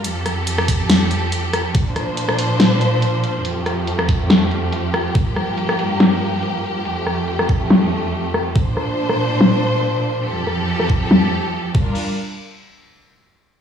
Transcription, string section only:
0.04 F2 F3 G4 A4
1.75 A#2 D4 C5
3.45 F2 A3 G4
5.15 G2 A#3
6.85 F2 A3
8.56 A#2 D4 C5
10.26 F2 F3 G4 A4
11.75 G3 D4 F4 A#4

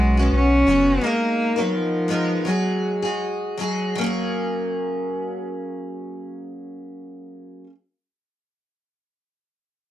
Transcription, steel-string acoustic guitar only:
Already playing: F#3 B3 C#4 F#4
0.17 B3 C#4 F#4
0.67 F#3 B3 C#4 F#4
1.01 G#3 D#4 A#4
1.56 G#3 B3 D#4 A#4
2.08 G#3 B3 D#4 A#4
2.45 F#3 G#3 F#4 G#4
3.03 G#3 F#4 G#4
3.57 F#3 G#3 F#4 G#4
3.96 F#3 A#3
4.01 C#4 G#4

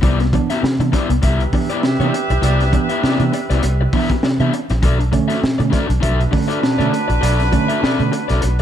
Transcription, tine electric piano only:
0.03 C3
0.33 E3 B3 D4
0.50 B3 D4
0.63 C3
0.80 E3 B3 D4
0.94 B3 D4
1.24 B3 D4
1.40 C3
1.53 E3 B3 D4
1.83 C3
2.00 E3 B3 D4
2.13 B3 D4
2.43 C3
2.73 E3 B3 D4
3.03 C3
3.20 E3 B3 D4
3.33 B3 D4
3.63 B3 D4
3.80 C3
3.93 E3 B3 D4
4.23 C3
4.40 E3 B3 D4
4.53 B3 D4
4.83 B2
5.12 D3 A3 C#4
5.29 A3 C#4
5.44 B2
5.60 D3 A3 C#4
5.73 A3 C#4
6.03 A3 C#4
6.20 B2
6.33 D3 A3 C#4
6.63 B2
6.80 D3 A3 C#4
6.93 A3 C#4
7.23 B2
7.53 D3 A3 C#4
7.71 A3 C#4
7.83 B2
8.00 D3 A3 C#4
8.13 A3 C#4
8.43 A3 C#4

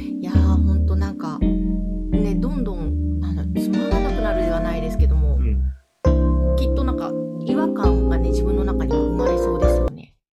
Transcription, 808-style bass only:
0.34 D#2
1.42 E1
2.13 D#1
2.84 D#2
3.92 F1
4.99 C2
6.06 C2
7.84 A#1
9.63 A#1

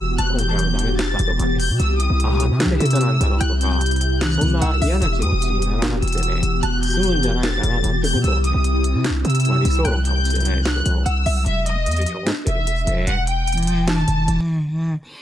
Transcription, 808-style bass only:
0.00 E1
0.19 E1
1.19 E1
1.39 E1
1.70 B2
1.80 C2
2.10 C2
2.50 C3
2.65 C2
2.80 C3
3.21 C2
3.41 C2
4.41 C2
4.62 C2
4.82 C2
5.02 E1
5.22 E2
5.32 E1
5.82 G1
5.92 E1
6.02 E1
6.43 E1
6.63 E1
7.63 E1
7.84 E1
8.14 B2
8.24 C2
8.54 C2
8.95 C3
9.10 C2
9.25 C3
9.65 C2
9.85 C2
10.86 C2
11.06 C2
11.26 C2
11.46 E1
11.86 E2
12.47 E1
12.87 E1
13.07 E1
14.08 E1
14.28 E1

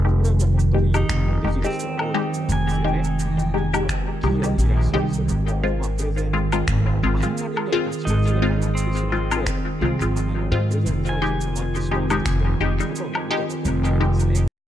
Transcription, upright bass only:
Already playing: F1
1.09 F1
1.44 F1
2.49 F1
4.23 C2
4.58 A#1
4.93 C2
5.28 G#1
6.68 G#1
7.03 G#1
8.07 G#1
9.81 C2
10.01 G#1
10.52 G#2
10.86 F1
12.26 F1
12.60 F1
13.65 F1

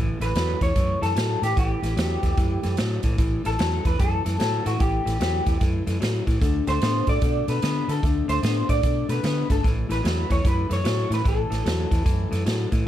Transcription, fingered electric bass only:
Already playing: A1
0.20 A1
0.35 E2
0.61 E2
0.76 F#2
1.02 F#2
1.16 A2
1.42 A2
1.57 A1
1.82 A1
1.97 E2
2.23 E2
2.38 F#2
2.65 F#2
2.80 A2
3.04 A2
3.19 A1
3.46 A1
3.60 E2
3.85 E2
4.00 F#2
4.26 F#2
4.40 A2
4.66 A2
4.80 A1
5.06 A1
5.21 E2
5.47 E2
5.61 F#2
5.87 F#2
6.02 A2
6.27 A2
6.42 D2
6.67 D2
6.82 A2
7.08 A2
7.22 B2
7.48 B2
7.63 D3
7.88 D3
8.03 D2
8.28 D2
8.43 A2
8.69 A2
8.84 B2
9.09 B2
9.24 D3
9.50 G1
9.64 A1
9.90 A1
10.05 E2
10.30 E2
10.45 F#2
10.71 F#2
10.85 A2
11.10 A2
11.26 A1
11.50 A1
11.66 E2
11.92 E2
12.06 F#2
12.32 F#2
12.46 A2
12.72 A2

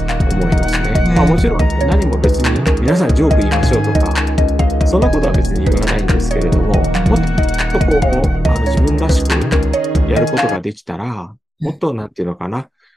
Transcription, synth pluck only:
0.09 F5
0.52 D#5
0.95 D#5
1.16 F5
1.59 D#5
1.81 C#5
2.24 B4
2.66 A#4
2.88 C#5
3.31 D#5
3.52 F5
3.95 D#5
4.38 D#5
4.59 F5
4.81 D#5
5.02 D#5
5.24 C#5
5.67 B4
6.09 A#4
6.31 C#5
6.74 D#5
6.95 F5
7.38 D#5
7.81 D#5
8.02 F5
8.45 D#5
8.67 C#5
9.09 B4
9.52 A#4
9.74 C#5
10.16 D#5
10.38 F5

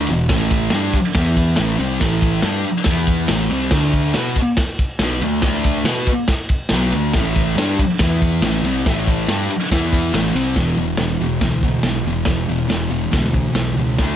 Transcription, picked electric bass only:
0.09 E1
0.29 A1
0.72 G2
1.15 E2
1.58 A1
1.79 C2
2.01 A1
2.44 G2
2.86 E2
3.29 A1
3.51 C2
3.72 D2
4.15 B2
4.99 B1
5.21 D2
5.43 D2
5.84 B2
6.71 B1
6.93 D2
7.15 A1
7.56 G2
8.00 E2
8.41 A1
8.63 C2
8.86 A1
9.28 G2
9.72 E2
10.13 A1
10.34 C2
10.56 E1
10.76 E1
10.98 E1
11.20 E1
11.42 D2
11.83 B1
12.05 E1
12.27 E1
12.48 E1
12.69 E1
12.90 E1
13.14 D2
13.55 B1
13.76 C#2
13.99 D2

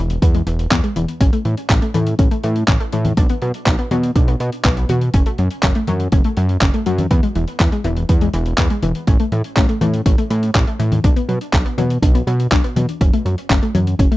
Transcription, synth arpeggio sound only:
0.22 B3
0.35 G#3
0.47 E3
0.71 B3
0.84 G#3
0.96 E3
1.21 C#4
1.33 A3
1.45 E3
1.70 C#4
1.82 A3
1.94 E3
2.19 C#4
2.31 A3
2.44 E3
2.68 C#4
2.80 A3
2.93 E3
3.17 D4
3.30 B3
3.42 F#3
3.66 D4
3.79 B3
3.91 F#3
4.16 D4
4.28 B3
4.40 B3
4.65 B3
4.77 B3
4.90 F#4
5.14 C#4
5.26 A3
5.39 F#3
5.63 C#4
5.76 A3
5.88 F#3
6.13 C#4
6.25 A3
6.37 F#3
6.62 C#4
6.74 A3
6.86 F#3
7.11 B3
7.23 G#3
7.36 E3
7.60 B3
7.72 G#3
7.85 E3
8.09 B3
8.22 G#3
8.34 E3
8.58 B3
8.71 G#3
8.83 E3
9.08 C#4
9.20 A3
9.32 E3
9.57 C#4
9.69 A3
9.81 E3
10.06 C#4
10.18 A3
10.30 E3
10.55 C#4
10.67 A3
10.80 E3
11.04 D4
11.16 B3
11.29 F#3
11.53 D4
11.66 B3
11.78 F#3
12.03 D4
12.15 B3
12.27 F#3
12.52 D4
12.64 B3
12.77 F#3
13.01 C#4
13.13 A3
13.26 F#3
13.50 C#4
13.62 A3
13.75 F#3
13.99 C#4
14.12 A3

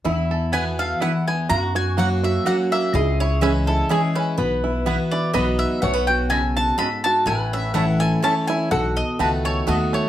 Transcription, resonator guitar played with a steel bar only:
0.04 E4
1.50 F#4
2.50 E4
2.95 G#4
4.38 B4
5.34 B4
5.83 C#5
7.27 B4
8.27 A4
8.72 A4

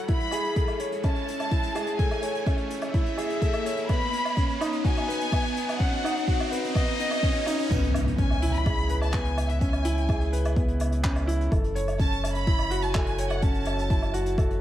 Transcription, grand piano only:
Already playing: C#4 E4 F#4 A4 C#5
0.08 E4
0.32 G#4
0.56 A4
0.80 C#5
1.04 C#4
1.51 E4
1.75 G#4
1.99 A4
2.22 C#5
2.46 C#4
2.94 E4
3.18 G#4
3.42 A4
3.66 C#5
3.89 B3
4.37 C#4
4.61 D#4
4.84 F#4
5.08 B4
5.32 B3
5.80 C#4
6.04 D#4
6.28 F#4
6.51 B4
6.75 B3
7.23 C#4
7.47 D#4
7.71 B3
8.18 C#4
8.42 E4
8.66 G#4
8.90 B4
9.13 B3
9.62 C#4
9.85 E4
10.09 G#4
10.33 B4
10.56 B3
11.04 C#4
11.27 E4
11.51 A4
11.75 C#5
11.99 C#4
12.47 E4
12.71 F#4
12.95 A4
13.19 C#5
13.43 C#4
13.90 E4
14.14 F#4
14.38 A4

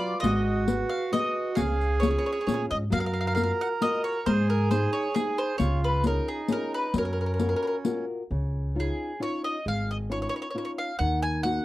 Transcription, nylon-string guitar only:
Already playing: F#3 B4 D5
0.23 G#3
0.67 F#4 G#4 B4
1.12 F#4 G#4 B4
1.56 C#3
2.02 C#4 F4 G#4
2.47 C#4 F4 G#4
2.90 F#3
3.35 F4 F#4 A#4
3.81 F4 F#4 A#4
4.27 G#3
4.71 D#4 G#4 C5
5.16 D#4 G#4 C5
5.59 C#3
6.04 C#4 F4 G#4
6.49 C#4 F4 G#4
6.95 F#3
7.40 F4 F#4 A#4
7.85 F4 F#4 A#4
8.31 C#3
8.75 C#4 D#4 F4
9.20 C#4 D#4 F4
9.66 G#3
10.10 C#4 D#4 F4
10.55 C#4 D#4 F4
11.00 D#3
11.44 A#3 D#4 F#4

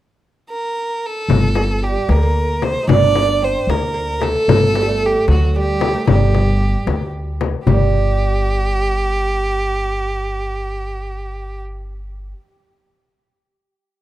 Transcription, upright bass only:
1.28 G1
2.09 D2
2.88 G1
3.67 D2
4.48 G1
5.28 D2
6.08 G1
6.87 D2
7.67 G1

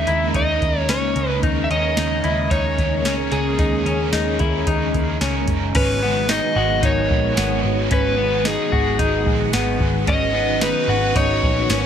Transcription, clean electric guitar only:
0.07 E4
0.34 D#4
0.89 C#4
1.43 D#4
1.71 C#4
1.98 D#4
2.24 E4
2.51 D#4
3.05 C#4
3.59 D#4
3.86 C#4
4.13 D#4
4.40 E4
4.67 D#4
5.21 C#4
5.75 C#4
6.03 B3
6.29 D#4
6.56 F#4
6.83 D#4
7.37 B3
7.91 C#4
8.18 B3
8.45 D#4
8.72 F#4
8.99 D#4
9.53 B3
10.08 C#4
10.35 B3
10.62 D#4
10.89 F#4
11.16 D#4
11.70 C#4

